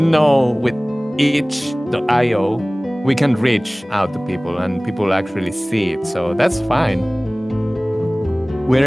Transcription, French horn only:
Already playing: G3
0.15 A3
0.62 A3
1.12 C4
1.37 C4
1.61 D4
1.86 F#4
2.35 E4
2.60 D4
2.85 B3
3.32 A3
4.06 B3
4.55 B3
5.05 D4
5.29 D4
5.53 E4
5.77 G4
6.27 F4
6.52 E4
6.76 C4
7.26 A3
7.75 A4
8.24 G4
8.48 F#4
8.73 D4

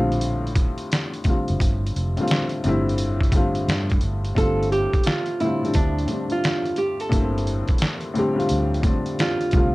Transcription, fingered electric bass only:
Already playing: A#1
1.50 F#1
1.61 G1
1.96 F1
2.65 G1
3.68 G2
4.03 G1
4.37 G1
5.76 D2
7.12 G1
8.51 D2
9.54 C2

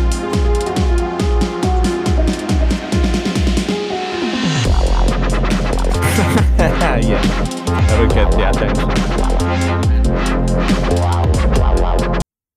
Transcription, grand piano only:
Already playing: F4
0.23 G#4
0.45 G#4
0.66 F#4
0.88 F4
1.20 G#4
1.63 F#4
1.84 F4
2.17 D#4
2.61 D#4
2.92 F4
3.25 F4
3.68 G#4
3.90 F#4
4.12 F4
4.33 C4

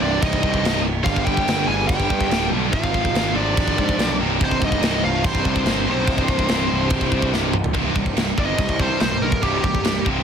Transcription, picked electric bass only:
0.00 C1
0.22 C1
0.43 C2
0.64 C1
1.06 G1
1.27 G1
1.46 G1
1.68 G1
1.89 G1
2.11 G2
2.29 D1
2.50 B1
2.74 G#1
3.14 G#1
3.35 G#1
3.57 G#1
3.79 G#2
3.98 B1
4.20 C1
4.41 C1
4.62 C1
4.81 C1
5.04 C1
5.24 C1
5.45 C2
5.66 G1
5.86 B1
6.08 C1
6.50 C1
6.71 C1
6.91 C1
7.12 C2
7.34 C1
7.75 C1
7.96 C1
8.16 C1
8.38 G1
8.59 C2
9.01 B1
9.22 B1
9.43 C1
9.63 C1
9.83 C1
10.06 C1

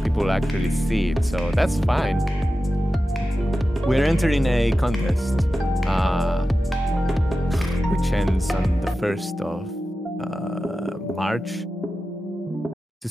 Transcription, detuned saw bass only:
Already playing: D#1
0.72 D#1
1.39 D#1
1.61 G1
1.83 G1
2.50 G1
4.28 G1
4.95 G1
5.17 C2
5.39 F1
6.05 F1
7.83 F1
8.72 A#1

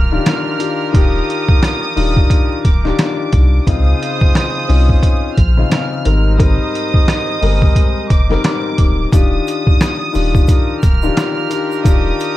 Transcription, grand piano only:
0.12 D#3 D4 F4 G4
0.26 D#3 D4 F4 G4
0.58 D#3 D4 F4 G4
0.92 D#3 D4 F4 G4
1.96 D#3 D4 F4 G4
2.84 D#3 D4 F4 G4
3.67 C#3 C4 D#4 F4
4.68 C4 C#4 D#4 F4
5.57 C#3 C4 D#4 F4
5.69 C#3 C4 D#4 F4
6.04 G#2 G3 C4 A#4
6.37 G#2 G3 C4 A#4
7.41 G3 G#3 C4 A#4
8.29 G#2 G3 C4 A#4
9.12 D#3 D4 F4 G4
10.13 D#3 D4 F4 G4
11.03 D#3 D4 F4 G4
11.17 D#3 D4 F4 G4
11.49 D#3 D4 F4 G4
11.83 D#3 D4 F4 G4

